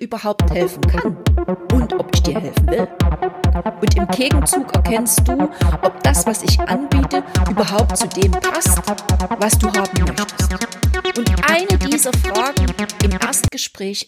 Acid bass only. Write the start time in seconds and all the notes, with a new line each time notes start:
0.40 F3
0.50 D#3
0.61 F#4
0.83 F3
0.94 F3
1.05 A3
1.37 F4
1.48 F#3
1.70 F3
1.81 D#3
1.92 F#4
2.13 F3
2.24 F3
2.35 A3
2.68 F4
2.79 F#3
3.00 F3
3.11 D#3
3.22 F#4
3.44 F3
3.55 F3
3.66 A3
3.98 F4
4.09 F#3
4.31 F3
4.42 D#3
4.53 F#4
4.74 F3
4.85 F3
4.96 A3
5.29 F4
5.40 F#3
5.61 F3
5.72 D#3
5.83 F#4
6.05 F3
6.16 F3
6.26 A3
6.59 F4
6.70 F#3
6.92 F3
7.03 D#3
7.13 F#4
7.35 F#3
7.46 F3
7.57 G#3
7.79 F#3
7.90 F#3
8.00 A#3
8.33 F#4
8.44 F#4
8.66 F#3
8.76 F3
8.87 G#3
9.09 F#3
9.20 F#3
9.31 A#3
9.63 F#4
9.74 F#4
9.96 F#3
10.07 F3
10.18 G#3
10.40 F#3
10.50 F#3
10.61 A#3
10.94 F#4
11.05 F#4
11.26 F#3
11.37 F3
11.48 G#3
11.70 F#3
11.81 F#3
11.92 A#3
12.24 F#4
12.35 F#4
12.57 F#3
12.68 F3
12.79 G#3
13.00 F#3
13.11 F#3
13.22 A#3